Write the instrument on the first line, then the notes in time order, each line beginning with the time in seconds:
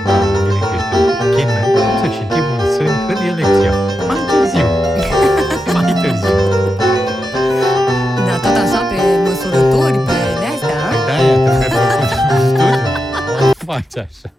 harpsichord
0.05 G2 A#3 E4 G4
0.22 A4
0.34 A#4
0.50 C5
0.61 A2 A#4
0.78 A4
0.92 A#3 E4 G4
1.07 F4
1.19 A#2 G4
1.35 A#4
1.48 A4
1.63 G4
1.74 A2 A3 C4 F4
2.03 E4
2.30 A#2 F4
2.59 G4
2.86 A2 A4
3.16 C5
3.42 G2 D4 G4 A#4
3.59 C5
3.72 D5
3.88 C5
3.99 F2 A#4
4.15 C5
4.28 G4 A#4 D5
4.44 F5
4.55 E2 E5
4.84 F5
4.99 E5
5.10 D2 G4 A#4 D5
5.40 C5
5.55 A#4
5.67 F2 D5
5.83 F5
5.96 E5
6.23 G2 D5
6.38 C5
6.52 A#4
6.79 A2 C4 F#4 A4
6.95 B4
7.07 C5
7.22 D5
7.34 C3 C5
7.49 B4
7.61 C4 F#4 A4
7.76 G4
7.87 B2 A4
8.17 B4
8.32 A4
8.43 A#2 A#3 D4 G4
8.72 F4
8.97 D3 G4
9.26 A4
9.41 C5
9.52 C3 A#4
9.81 D5
10.08 A#2 D4 F4 A#4
10.23 C5
10.36 D5
10.50 C5
10.62 D3 A#4
10.78 C5
10.91 F4 A#4 D5
11.17 C3 E5
11.47 F5
11.61 E5
11.73 A#2 G4 A#4 D5
12.02 E5
12.17 G5
12.29 C3 F5
12.59 A#4 D5 G5
12.84 D3 E5
13.13 D5
13.27 A#4
13.39 C3 E4 G4 C5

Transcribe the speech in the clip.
Bravo, bine că ești tu deștept. Kinman, cum să citim în sâni când e lecția? Mai târziu. Mai târziu. Da, tot așa, pe măsurători, pe de-astea, Păi da, aia trebuie făcut un studiu. Nu o faci așa.